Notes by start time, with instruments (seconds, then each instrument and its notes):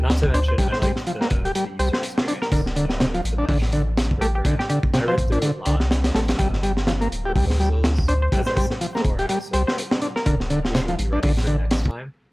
Already playing: sub bass D2
0.10 snare, closed hi-hat
0.23 kick
0.34 transistor combo organ D4, synth pluck C5, closed hi-hat
0.48 synth pluck C5
0.58 transistor combo organ G3, kick, closed hi-hat
0.72 synth pluck C5, snare
0.82 transistor combo organ G3, synth pluck C5, kick, closed hi-hat
0.96 snare
1.07 transistor combo organ F3, closed hi-hat
1.21 transistor combo organ A#3, snare
1.30 sub bass D1, kick, closed hi-hat
1.45 transistor combo organ G4, closed hi-hat
1.55 transistor combo organ G3, closed hi-hat
1.79 sub bass C2, transistor combo organ G3, synth pluck C5, closed hi-hat
1.93 synth pluck C5, snare
2.03 closed hi-hat
2.18 snare
2.28 transistor combo organ D4, closed hi-hat
2.42 synth pluck A#4, snare
2.52 sub bass D1, transistor combo organ D3, synth pluck A#4, kick, closed hi-hat
2.66 snare
2.76 transistor combo organ D3, closed hi-hat
2.90 snare
3.00 transistor combo organ C3, snare, closed hi-hat
3.14 transistor combo organ F3, closed hi-hat
3.24 sub bass A1, closed hi-hat
3.38 transistor combo organ D4
3.49 sub bass A1, transistor combo organ D3, kick, open hi-hat
3.62 snare
3.72 transistor combo organ D3, closed hi-hat
3.97 snare, closed hi-hat
4.11 kick
4.21 transistor combo organ A3, synth pluck G4, closed hi-hat
4.35 synth pluck G4
4.45 transistor combo organ D3, kick, closed hi-hat
4.59 synth pluck G4, snare
4.69 transistor combo organ D3, synth pluck G4, closed hi-hat
4.83 kick
4.94 transistor combo organ C3, snare, closed hi-hat
5.08 transistor combo organ F3, synth pluck C5
5.18 sub bass A1, kick, closed hi-hat
5.32 transistor combo organ D4, closed hi-hat
5.42 transistor combo organ D3, closed hi-hat
5.65 sub bass C2, transistor combo organ D3, closed hi-hat
5.80 snare
5.91 snare, closed hi-hat
6.04 snare, closed hi-hat
6.15 sub bass A1, transistor combo organ A3, snare, closed hi-hat
6.28 snare, closed hi-hat
6.39 sub bass G1, transistor combo organ G3, kick, closed hi-hat
6.53 snare
6.63 transistor combo organ G3, closed hi-hat
6.77 snare
6.87 transistor combo organ F3, snare, closed hi-hat
7.01 transistor combo organ A#3, closed hi-hat
7.11 sub bass D1, closed hi-hat
7.25 transistor combo organ G4
7.36 sub bass D2, transistor combo organ G3, kick, open hi-hat
7.50 snare
7.60 transistor combo organ G3, closed hi-hat
7.84 snare, closed hi-hat
7.98 kick
8.08 transistor combo organ D4, synth pluck C5, closed hi-hat
8.22 synth pluck C5
8.32 transistor combo organ G3, kick, closed hi-hat
8.46 synth pluck C5, snare
8.56 transistor combo organ G3, synth pluck C5, kick, closed hi-hat
8.70 snare
8.81 transistor combo organ F3, closed hi-hat
8.95 transistor combo organ A#3, snare
9.04 sub bass D1, kick, closed hi-hat
9.19 transistor combo organ G4, closed hi-hat
9.29 transistor combo organ G3, closed hi-hat
9.53 sub bass C2, transistor combo organ G3, synth pluck C5, closed hi-hat
9.67 synth pluck C5, snare
9.78 closed hi-hat
9.91 snare
10.02 transistor combo organ D4, closed hi-hat
10.16 synth pluck A#4, snare
10.26 sub bass D1, transistor combo organ D3, synth pluck A#4, kick, closed hi-hat
10.40 snare
10.50 transistor combo organ D3, closed hi-hat
10.65 snare
10.74 transistor combo organ C3, snare, closed hi-hat
10.88 transistor combo organ F3, closed hi-hat
10.99 sub bass A1, closed hi-hat
11.13 transistor combo organ D4
11.23 sub bass A1, transistor combo organ D3, kick, open hi-hat
11.37 snare
11.47 transistor combo organ D3, closed hi-hat
11.71 snare, closed hi-hat
11.86 kick